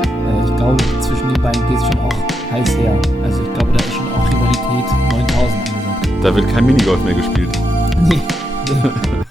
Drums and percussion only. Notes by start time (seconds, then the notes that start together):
0.04 kick, closed hi-hat
0.79 snare, closed hi-hat
1.35 kick
1.54 closed hi-hat
1.92 kick
2.11 cross-stick
2.29 snare, closed hi-hat
2.66 closed hi-hat
3.04 kick, closed hi-hat
3.60 kick
3.79 snare, closed hi-hat
4.54 closed hi-hat
5.11 cross-stick
5.29 snare, closed hi-hat
5.66 closed hi-hat
6.04 kick, closed hi-hat
6.79 snare, closed hi-hat
7.35 kick
7.54 closed hi-hat
7.92 kick
8.11 cross-stick
8.30 snare, closed hi-hat
8.67 closed hi-hat
9.04 kick, closed hi-hat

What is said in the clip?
Äh, ich glaube, zwischen den beiden geht es schon auch heiß her. Also ich glaube, da ist schon auch Rivalität 9000 angesagt. Da wird kein Minigolf mehr gespielt. Nee, nee.